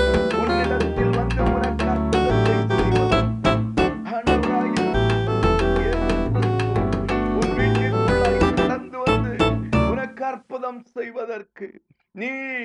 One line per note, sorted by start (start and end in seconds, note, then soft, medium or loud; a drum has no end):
0.00 0.10 C2 medium
0.00 0.28 G3 medium
0.00 0.29 B4 loud
0.07 0.35 G3 medium
0.07 0.35 A3 medium
0.07 0.35 C4 medium
0.07 0.35 E4 medium
0.14 0.91 D#2 medium
0.14 high bongo medium
0.14 low bongo medium
0.14 high conga medium
0.14 high timbale medium
0.14 low timbale medium
0.30 0.46 F3 medium
0.30 0.47 A4 medium
0.30 high bongo soft
0.30 high timbale medium
0.30 claves medium
0.47 0.62 C#3 medium
0.47 0.83 G3 medium
0.47 0.82 A#3 medium
0.47 0.82 C#4 medium
0.47 0.82 F4 medium
0.47 0.64 F4 loud
0.47 high bongo medium
0.47 high conga soft
0.63 0.79 D#3 medium
0.63 0.80 G4 medium
0.63 high bongo soft
0.63 high conga soft
0.63 high timbale medium
0.80 1.11 D#3 medium
0.80 1.12 G4 medium
0.80 high bongo medium
0.80 high conga medium
0.80 high timbale medium
0.80 claves medium
0.96 1.43 A#1 medium
0.96 1.26 G3 medium
0.96 1.26 A#3 medium
0.96 1.26 C#4 medium
0.96 1.26 G4 medium
0.96 high bongo soft
1.13 high bongo medium
1.13 high conga soft
1.13 high timbale medium
1.30 high conga soft
1.30 high timbale medium
1.30 claves medium
1.39 1.68 G3 medium
1.39 1.68 A#3 medium
1.39 1.68 C#4 medium
1.39 1.68 F4 loud
1.46 2.23 D2 medium
1.46 high bongo medium
1.46 low bongo medium
1.46 high conga soft
1.46 low timbale medium
1.63 high bongo soft
1.63 high timbale medium
1.79 2.15 F#3 medium
1.79 2.15 A3 medium
1.79 2.15 C#4 medium
1.79 2.15 E4 medium
1.79 high bongo medium
1.79 high conga soft
1.79 high timbale medium
1.79 claves medium
1.96 high bongo soft
1.96 high conga soft
2.12 2.29 D3 medium
2.12 2.32 F#4 loud
2.12 high bongo medium
2.12 high conga medium
2.12 high timbale medium
2.28 2.75 A1 medium
2.28 2.62 D3 loud
2.28 2.58 F#3 medium
2.28 2.58 A3 medium
2.28 2.58 C#4 medium
2.28 2.58 E4 medium
2.28 2.63 G4 loud
2.28 high bongo soft
2.28 high conga soft
2.46 high bongo medium
2.46 high conga soft
2.46 high timbale medium
2.46 claves medium
2.62 high conga soft
2.69 2.89 E3 medium
2.69 3.00 F#3 medium
2.69 2.99 A3 medium
2.69 2.99 C#4 medium
2.69 3.00 F#4 medium
2.69 2.89 G4 medium
2.78 3.09 A1 medium
2.78 high bongo medium
2.78 low bongo medium
2.78 high conga medium
2.78 high timbale medium
2.91 3.10 D3 medium
2.91 3.11 F#4 medium
2.91 high bongo soft
2.95 high conga medium
2.95 high timbale medium
2.95 claves medium
3.11 3.24 A1 medium
3.11 3.19 C3 medium
3.11 3.22 A3 loud
3.11 3.23 C4 medium
3.11 3.23 E4 loud
3.11 3.20 E4 loud
3.11 low bongo medium
3.11 high conga loud
3.11 high timbale medium
3.11 claves loud
3.44 3.57 A1 medium
3.44 3.52 C3 loud
3.44 3.55 A3 loud
3.44 3.55 C4 loud
3.44 3.55 E4 loud
3.44 3.53 E4 medium
3.44 low bongo medium
3.44 high conga medium
3.44 high timbale loud
3.44 claves medium
3.77 3.90 D2 medium
3.77 3.85 D3 medium
3.77 3.89 A3 loud
3.77 3.89 C4 loud
3.77 3.88 D4 loud
3.77 3.87 F#4 medium
3.77 low bongo loud
3.77 high conga loud
3.77 high timbale medium
3.77 claves medium
4.26 4.39 D2 medium
4.26 4.35 D3 medium
4.26 4.38 A3 medium
4.26 4.38 C4 medium
4.26 4.38 D4 medium
4.26 4.35 F#4 medium
4.26 low bongo loud
4.26 high conga medium
4.26 high timbale loud
4.26 claves medium
4.43 4.73 F#3 medium
4.43 4.73 A3 medium
4.43 4.73 B3 medium
4.43 4.73 D4 loud
4.43 high bongo medium
4.43 high conga soft
4.43 high timbale medium
4.43 claves medium
4.60 high bongo soft
4.60 high conga soft
4.77 4.92 D3 medium
4.77 4.93 F#4 medium
4.77 high bongo medium
4.77 high conga loud
4.77 high timbale medium
4.85 5.10 F#3 medium
4.85 5.10 A3 medium
4.85 5.10 B3 medium
4.85 5.10 E4 medium
4.93 5.40 A1 medium
4.93 5.28 E3 medium
4.93 5.29 G4 loud
4.93 high bongo soft
4.93 high conga soft
5.10 high bongo medium
5.10 high conga soft
5.10 high timbale medium
5.10 claves medium
5.26 5.42 F#3 medium
5.26 5.50 G3 medium
5.26 5.50 B3 medium
5.26 5.50 C#4 medium
5.26 5.50 E4 medium
5.26 5.43 A4 medium
5.26 high conga soft
5.42 6.20 E1 medium
5.42 5.59 E3 medium
5.42 5.62 A4 loud
5.42 high bongo medium
5.42 low bongo medium
5.42 high conga medium
5.42 high timbale medium
5.59 5.95 E3 medium
5.59 5.77 G3 medium
5.59 5.77 B3 medium
5.59 5.77 C#4 medium
5.59 5.77 E4 medium
5.59 5.95 G4 loud
5.59 high bongo soft
5.59 high timbale medium
5.59 claves medium
5.76 high bongo medium
5.76 high conga soft
5.93 6.26 B2 medium
5.93 6.26 E4 medium
5.93 high bongo soft
5.93 high conga soft
5.93 high timbale medium
6.01 6.24 G3 medium
6.01 6.24 B3 medium
6.01 6.25 D4 medium
6.01 6.25 F#4 medium
6.10 high bongo medium
6.10 high conga medium
6.10 high timbale medium
6.10 claves medium
6.26 6.72 A1 medium
6.26 high bongo soft
6.34 6.43 G3 medium
6.34 6.43 B3 medium
6.34 6.43 D4 medium
6.34 6.43 F#4 medium
6.42 6.89 C#3 medium
6.42 6.89 F#4 medium
6.42 high bongo medium
6.42 high conga soft
6.42 high timbale medium
6.59 high conga soft
6.59 high timbale medium
6.59 claves medium
6.75 7.52 G1 medium
6.75 6.99 G3 medium
6.75 6.99 B3 medium
6.75 6.99 C#4 medium
6.75 6.99 E4 medium
6.75 high bongo medium
6.75 low bongo medium
6.75 high conga soft
6.75 low timbale medium
6.92 high bongo soft
6.92 high conga medium
6.92 high timbale medium
7.09 7.38 A3 medium
7.09 7.38 B3 medium
7.09 7.38 D4 medium
7.09 7.38 F#4 loud
7.09 high bongo medium
7.09 high conga soft
7.09 high timbale medium
7.09 claves medium
7.25 high bongo soft
7.25 high conga soft
7.42 7.58 D3 medium
7.42 7.58 F#4 medium
7.42 high bongo medium
7.42 high conga loud
7.42 high timbale medium
7.51 7.75 A3 medium
7.51 7.75 B3 medium
7.51 7.75 D4 medium
7.51 7.75 F#4 medium
7.57 8.04 A1 medium
7.57 7.93 E3 medium
7.57 7.94 G4 medium
7.57 high bongo soft
7.57 high conga soft
7.75 high bongo medium
7.75 high conga soft
7.75 high timbale medium
7.75 claves medium
7.91 8.07 F#3 medium
7.91 8.15 G3 medium
7.91 8.15 B3 medium
7.91 8.15 C#4 medium
7.91 8.15 E4 medium
7.91 8.08 A4 medium
7.91 high conga soft
8.07 8.38 E1 medium
8.07 8.38 G3 medium
8.07 8.39 B4 loud
8.07 high bongo medium
8.07 low bongo medium
8.07 high conga medium
8.07 high timbale medium
8.07 low timbale medium
8.24 8.41 G3 medium
8.24 8.40 B3 medium
8.24 8.41 C#4 medium
8.24 8.41 F#4 medium
8.24 high bongo soft
8.24 high timbale loud
8.24 claves medium
8.40 8.53 E2 medium
8.40 8.49 E3 medium
8.40 8.52 B3 medium
8.40 8.52 D4 medium
8.40 8.52 E4 medium
8.40 8.50 G4 loud
8.40 low bongo medium
8.40 high conga medium
8.40 high timbale medium
8.40 claves loud
8.57 8.70 E2 medium
8.57 8.66 E3 medium
8.57 8.68 B3 medium
8.57 8.68 D4 loud
8.57 8.68 E4 medium
8.57 8.66 G4 medium
8.57 low bongo medium
8.57 high conga medium
8.57 high timbale medium
8.57 claves medium
9.06 9.19 A1 medium
9.06 9.15 E3 medium
9.06 9.18 A3 medium
9.06 9.18 C#4 medium
9.06 9.18 E4 medium
9.06 9.16 A4 medium
9.06 low bongo medium
9.06 high conga loud
9.06 high timbale medium
9.06 claves loud
9.39 9.52 A1 medium
9.39 9.47 E3 medium
9.39 9.51 A3 medium
9.39 9.51 C#4 medium
9.39 9.51 E4 medium
9.39 9.48 A4 medium
9.39 low bongo medium
9.39 high conga loud
9.39 high timbale medium
9.39 claves medium
9.72 9.88 D2 medium
9.72 9.89 F#3 medium
9.72 9.88 A3 medium
9.72 9.89 A3 medium
9.72 9.89 C#4 medium
9.72 9.89 E4 medium
9.72 9.89 D5 medium
9.72 low bongo medium
9.72 low conga loud
9.72 low timbale medium
9.72 claves loud